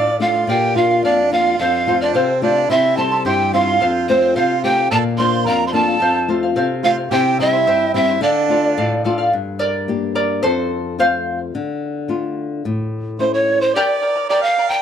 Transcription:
Already playing: nylon-string guitar A2, charango A4 D5 F5, pan flute D5, harmonica D5
0.20 nylon-string guitar A3 D4 F4, harmonica F4, charango A4 D5 F5, pan flute F5
0.34 charango D5 F5
0.47 nylon-string guitar A#2, harmonica G4, charango A#4 D5 F5, pan flute G5
0.75 nylon-string guitar A#3 D4 F4, harmonica F4, charango A#4 D5 F5, pan flute F5
0.90 charango D5 F5
1.03 nylon-string guitar F2, harmonica D4, charango A#4 D5 F5, pan flute D5
1.31 nylon-string guitar A#3 D4 F4, harmonica F4, charango A#4 D5 F5, pan flute F5
1.46 charango D5 F5
1.59 nylon-string guitar F2, harmonica F4, charango A4 C5 F5, pan flute F5
1.86 nylon-string guitar A3 C4 F4, charango A4 C5 F5
2.01 harmonica D4, charango C5 F5, pan flute D5
2.14 nylon-string guitar C3, harmonica C4, charango A4 C5 F5, pan flute C5
2.42 nylon-string guitar A3 C4 F4, harmonica D4, charango A4 C5 F5, pan flute D5
2.56 charango C5 F5
2.70 nylon-string guitar C3, harmonica E4, charango E4 G4 C5 E5 C6, pan flute E5
2.97 nylon-string guitar G3 C4 E4, charango E4 C5 E5 C6, harmonica A4, pan flute A5
3.12 charango E4 E5 C6
3.25 nylon-string guitar G2, charango E4 G4 C5 E5 C6, harmonica G4, pan flute G5
3.53 nylon-string guitar G3 C4 E4, charango E4 C5 E5 C6, harmonica F4, pan flute F5
3.68 charango E4 E5 C6
3.81 nylon-string guitar F2, charango A4 C5 F5
4.08 nylon-string guitar A3 C4 F4, harmonica C4, charango A4 C5 F5, pan flute C5
4.22 charango C5 F5
4.35 nylon-string guitar C3, harmonica F4, charango A4 C5 F5, pan flute F5
4.63 nylon-string guitar A3 C4 F4, harmonica G4, charango A4 C5 F5, pan flute G5
4.77 charango C5 F5
4.91 nylon-string guitar A#2, harmonica A4, charango A#4 D5 F5, pan flute A5
5.18 nylon-string guitar A#3 D4 F4, charango A#4 D5 F5, harmonica C5, pan flute C6
5.33 charango D5 F5
5.46 nylon-string guitar F2, harmonica A#4, charango A#4 D5 F5, pan flute A#5
5.67 harmonica C5, pan flute C6
5.73 nylon-string guitar A#3 D4 F4, harmonica A4, charango A#4 D5 F5, pan flute A5
5.87 charango D5 F5
6.00 nylon-string guitar F2, charango A4 C5 F5
6.28 nylon-string guitar A3 C4 F4, charango A4 C5 F5
6.43 charango C5 F5
6.56 nylon-string guitar C3, charango A4 C5 F5
6.83 nylon-string guitar A3 C4 F4, harmonica F4, charango A4 C5 F5, pan flute F5
6.97 charango C5 F5
7.11 nylon-string guitar C3, charango E4 G4 C5 E5 G5, harmonica G4, pan flute G5
7.38 nylon-string guitar G3 C4 E4, harmonica E4, charango E4 C5 E5 G5, pan flute E5
7.52 charango E4 C5 G5
7.67 nylon-string guitar G2, charango E4 G4 C5 E5 G5
7.94 nylon-string guitar G3 C4 E4, harmonica E4, charango E4 C5 E5 G5, pan flute E5
8.08 charango E4 C5 G5
8.21 nylon-string guitar D3, harmonica D4, charango A4 D5 F5, pan flute D5
8.49 nylon-string guitar A3 D4 F4, charango A4 D5 F5
8.64 charango D5 F5
8.77 nylon-string guitar A2, charango A4 D5 F5
9.04 nylon-string guitar A3 D4 F4, charango A4 D5 F5
9.18 charango D5 F5
9.33 nylon-string guitar G2
9.59 charango A#4 D5
9.88 nylon-string guitar A#3 D4 G4
10.15 charango A#4 D5
10.43 nylon-string guitar F2, charango A4 C5
10.98 nylon-string guitar A3 C4 F4, charango C5 F5
11.55 nylon-string guitar D3
12.08 nylon-string guitar A3 D4 F4
12.65 nylon-string guitar A2
13.19 nylon-string guitar A3 C#4 E4, harmonica C5, pan flute C5
13.33 harmonica C#5, pan flute C#5
13.61 pan flute C5, harmonica C5
13.75 charango G4 A#4 D5 G5 A#5, pan flute D5, harmonica D5
14.02 charango A#4 D5 G5 A#5
14.16 charango A#4 D5 A#5
14.29 charango G4 A#4 D5 G5 A#5, pan flute D5, harmonica D5
14.42 harmonica F5, pan flute F5
14.57 charango A#4 D5 G5 A#5
14.69 charango A#4 D5 A#5, pan flute G5, harmonica G5

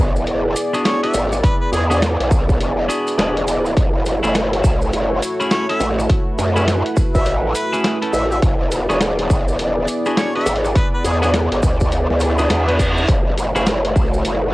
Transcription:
Already playing: wobble bass G#1, analog synth pad B3 E4 G#4 D5
0.16 maracas
0.26 wobble bass E1, closed hi-hat, maracas
0.56 closed hi-hat, maracas
0.73 clean electric guitar B3 D4 F#4 G#4, closed hi-hat, maracas
0.85 harmonica C#5, snare, closed hi-hat, maracas
1.03 clean electric guitar B3 D4 F#4 B4, harmonica E5, closed hi-hat
1.14 wobble bass G#1, closed hi-hat, maracas
1.32 cross-stick, maracas
1.43 harmonica B4, kick, closed hi-hat, maracas
1.61 harmonica B4
1.72 wobble bass E2, harmonica G#4, closed hi-hat, maracas
1.90 clean electric guitar B3 D4 F#4 G#4, harmonica G#4, cross-stick, closed hi-hat, maracas
2.02 snare, closed hi-hat, maracas
2.20 wobble bass B1, closed hi-hat
2.31 kick, maracas
2.49 kick, maracas
2.60 wobble bass E1, closed hi-hat, maracas
2.88 clean electric guitar B3 D4 F#4 G#4, closed hi-hat, maracas
3.07 closed hi-hat, maracas
3.18 wobble bass E1, clean electric guitar B3 D4 F#4 G#4, snare, closed hi-hat, maracas
3.37 closed hi-hat
3.48 closed hi-hat, maracas
3.66 maracas
3.76 wobble bass F#1, analog synth pad A3 F#4 C#5, kick, closed hi-hat, maracas
4.06 closed hi-hat, maracas
4.23 wobble bass F#1, clean electric guitar A3 C#4 E4 G#4, closed hi-hat, maracas
4.35 snare, closed hi-hat, maracas
4.53 closed hi-hat
4.64 wobble bass B1, kick, maracas
4.81 maracas
4.93 wobble bass F#1, closed hi-hat, maracas
5.22 closed hi-hat, maracas
5.40 clean electric guitar A3 C#4 E4 G#4, closed hi-hat, maracas
5.51 harmonica C#5, snare, closed hi-hat, maracas
5.69 clean electric guitar A3 C#4 E4 A4, harmonica E5, closed hi-hat
5.80 wobble bass A1, closed hi-hat, maracas
5.99 cross-stick, maracas
6.09 analog synth pad B4, kick, closed hi-hat, maracas
6.38 wobble bass F#2, closed hi-hat, maracas
6.56 clean electric guitar A3 C#4 E4 G#4, cross-stick, closed hi-hat, maracas
6.68 snare, closed hi-hat, maracas
6.86 closed hi-hat
6.97 kick, maracas
7.15 wobble bass A1, harmonica E5, kick, maracas
7.26 closed hi-hat, maracas
7.55 harmonica B4, closed hi-hat, maracas
7.73 clean electric guitar A3 C#4 E4 G#4, closed hi-hat, maracas
7.84 snare, closed hi-hat, maracas
8.02 clean electric guitar A3 C#4 E4 A4, closed hi-hat
8.13 wobble bass A1, harmonica E5, maracas
8.32 harmonica E5, maracas
8.42 wobble bass E1, analog synth pad B3 G#4 D5, kick, closed hi-hat, maracas
8.71 closed hi-hat, maracas
8.89 wobble bass E1, clean electric guitar B3 D4 F#4 G#4, cross-stick, closed hi-hat, maracas
9.01 snare, closed hi-hat, maracas
9.19 closed hi-hat
9.30 kick, maracas
9.48 maracas
9.59 wobble bass E1, closed hi-hat, maracas
9.88 closed hi-hat, maracas
10.06 clean electric guitar B3 D4 F#4 G#4, closed hi-hat, maracas
10.17 harmonica C#5, snare, closed hi-hat, maracas
10.35 clean electric guitar B3 D4 F#4 B4, harmonica E5, closed hi-hat
10.41 closed hi-hat
10.46 wobble bass G#1, closed hi-hat, maracas
10.56 closed hi-hat
10.65 cross-stick, maracas
10.75 harmonica B4, kick, closed hi-hat, maracas
10.94 harmonica B4
11.04 wobble bass E2, harmonica G#4, closed hi-hat, maracas
11.22 clean electric guitar B3 D4 F#4 G#4, harmonica G#4, cross-stick, closed hi-hat, maracas
11.34 snare, closed hi-hat, maracas
11.51 wobble bass G#1, closed hi-hat
11.63 wobble bass D2, kick, maracas
11.80 kick, maracas
11.92 closed hi-hat, reverse cymbal, maracas
12.10 wobble bass D2, snare
12.20 closed hi-hat, maracas
12.38 clean electric guitar B3 D4 F#4 G#4, closed hi-hat, maracas
12.50 wobble bass E2, snare, closed hi-hat, maracas
12.68 clean electric guitar B3 D4 F#4 B4, closed hi-hat
12.79 kick, closed hi-hat, maracas
12.97 maracas
13.08 wobble bass F#1, analog synth pad A3 E4 F#4 C#5, kick, closed hi-hat, maracas
13.38 closed hi-hat, maracas
13.55 wobble bass F#1, clean electric guitar A3 C#4 E4 G#4, cross-stick, closed hi-hat, maracas
13.66 snare, closed hi-hat, maracas
13.85 closed hi-hat
13.96 wobble bass B1, kick, maracas
14.14 maracas
14.25 wobble bass F#1, closed hi-hat, maracas

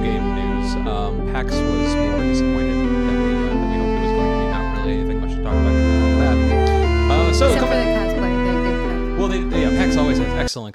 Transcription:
Already playing: sub bass E1, grand piano E2 B3, cello G3, violin G4, viola A4
0.19 grand piano B2, viola B4
0.52 grand piano B3
0.85 grand piano B2, viola A4
1.19 grand piano G3, viola G4
1.51 grand piano E2, cello D4, viola A4, violin D5
1.85 grand piano B3, viola B4
2.18 grand piano C3, cello C4, viola G4, violin C5
2.53 grand piano C4
2.84 grand piano B2, cello B3, violin B4
3.19 grand piano A3
3.51 sub bass F1, grand piano F2, cello A3, viola F4, violin A4
3.85 grand piano A3, viola A4
4.18 grand piano C3, viola D5
4.51 grand piano A3, viola C5
4.84 grand piano C3, viola A4
5.17 grand piano A3
5.50 grand piano D2, sub bass D2, cello C4, viola G4, violin C5
5.83 grand piano A3, viola F4
6.17 grand piano A2, viola G4
6.50 grand piano A3, cello G4, viola A4, violin G5
6.83 grand piano A2, cello F4, viola B4, violin F5
7.17 grand piano G3, viola A4
7.49 sub bass E1, grand piano E2, cello E4, viola G4, violin E5
7.84 grand piano E4, viola A4
8.16 grand piano B2, cello B3, violin B4, viola B4
8.52 grand piano E4
8.84 grand piano B2, viola G4
9.19 grand piano B3
9.51 grand piano E2, cello C4, viola A4, violin C5
9.86 grand piano E4
10.19 grand piano B2, cello B3, violin B4, viola B4

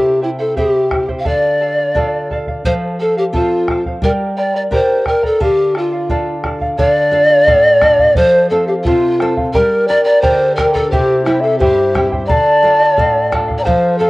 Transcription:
Already playing: nylon-string guitar C3, charango E4 G4 C5 E5 G5, pan flute G4
0.22 charango E4 C5 E5 G5, pan flute E4
0.39 charango E4 C5 G5, pan flute A4
0.56 nylon-string guitar C4 E4 G4, charango E4 G4 C5 E5 G5, pan flute G4, bombo low
0.91 charango E4 C5 E5 G5, bombo rim, bombo low
1.08 charango E4 C5 G5, bombo low
1.20 pan flute F5
1.25 nylon-string guitar D3, charango A4 D5 F5, pan flute D5, bombo low
1.61 charango A4 D5 F5
1.78 charango D5 F5
1.95 nylon-string guitar D4 F4 A4, charango A4 D5 F5, bombo low
2.31 charango A4 D5 F5, bombo low
2.47 charango D5 F5, bombo low
2.65 nylon-string guitar F3, charango A4 C5 F5, pan flute C5, bombo low
3.00 charango A4 C5 F5, pan flute A4
3.17 pan flute G4, charango C5 F5
3.33 nylon-string guitar C4 F4 A4, pan flute F4, charango A4 C5 F5, bombo low
3.68 charango A4 C5 F5, bombo rim, bombo low
3.85 charango C5 F5, bombo low
4.02 nylon-string guitar G3, charango G4 A#4 D5 G5 A#5, pan flute A#4, bombo low
4.37 charango A#4 D5 G5 A#5, pan flute D5
4.54 charango A#4 D5 A#5, pan flute D5
4.71 nylon-string guitar D4 G4 A#4, charango G4 A#4 D5 G5 A#5, pan flute C5, bombo low
5.06 charango A#4 D5 G5 A#5, pan flute A#4, bombo rim, bombo low
5.23 pan flute A4, charango A#4 D5 A#5, bombo low
5.40 nylon-string guitar D3, pan flute G4, charango A4 D5 F5, bombo low
5.75 pan flute F4, charango A4 D5 F5, bombo rim
5.93 charango D5 F5
6.09 nylon-string guitar D4 F4 A4, charango A4 D5 F5, bombo low
6.44 charango A4 D5 F5, bombo rim, bombo low
6.61 charango D5 F5, bombo low
6.78 nylon-string guitar D3, charango A4 D5 F5, pan flute D5, bombo low
7.11 nylon-string guitar D4 F4 A4, charango A4 D5 F5
7.30 charango D5 F5
7.47 nylon-string guitar A2, charango A4 D5 F5, bombo low
7.81 nylon-string guitar D4 F4 A4, charango A4 D5 F5, bombo rim, bombo low
7.99 charango D5 F5, bombo low
8.15 nylon-string guitar F3, charango A4 C5 F5, pan flute C5, bombo low
8.50 nylon-string guitar C4 F4 A4, pan flute A4, charango A4 C5 F5
8.68 pan flute G4, charango C5 F5
8.84 nylon-string guitar C3, pan flute F4, charango A4 C5 F5, bombo low
9.20 nylon-string guitar C4 F4 A4, charango A4 C5 F5, bombo rim
9.37 charango C5 F5, bombo low
9.53 nylon-string guitar G3, charango G4 A#4 D5 G5 A#5, pan flute A#4, bombo low
9.88 nylon-string guitar D4 G4 A#4, charango A#4 D5 G5 A#5, pan flute D5
10.04 charango A#4 D5 A#5, pan flute D5
10.22 nylon-string guitar D3, charango G4 A#4 D5 G5 A#5, pan flute C5, bombo low
10.56 nylon-string guitar D4 G4 A#4, pan flute A#4, charango A#4 D5 G5 A#5, bombo rim, bombo low
10.74 pan flute A4, charango A#4 D5 A#5, bombo low
10.90 nylon-string guitar C3, charango E4 G4 C5 E5 G5, pan flute G4, quena C5, bombo low
11.24 nylon-string guitar C4 E4 G4, pan flute E4, charango E4 C5 E5 G5, quena C5, bombo rim
11.41 pan flute A4, quena E5, charango G5
11.45 charango E4 C5
11.58 nylon-string guitar G2, charango E4 G4 C5 E5 G5, pan flute G4, quena C5, bombo low
11.95 nylon-string guitar C4 E4 G4, charango E4 C5 E5 G5, bombo rim, bombo low
12.12 charango E4 C5 G5, bombo low
12.26 nylon-string guitar D3, charango A4 D5 F5, pan flute D5, quena A#5, bombo low
12.32 quena A5
12.63 nylon-string guitar D4 F4 A4, charango A4 D5 F5
12.81 charango D5 F5
12.97 nylon-string guitar A2, charango A4 D5 F5, bombo low
13.32 nylon-string guitar D4 F4 A4, charango A4 D5 F5, bombo rim, bombo low
13.48 charango D5 F5, bombo low
13.58 pan flute D5, quena A#5
13.64 nylon-string guitar F3, charango A4 C5 F5, pan flute C5, quena F5, bombo low
13.98 nylon-string guitar C4 F4 A4, pan flute A4, charango A4 C5 F5, quena F5

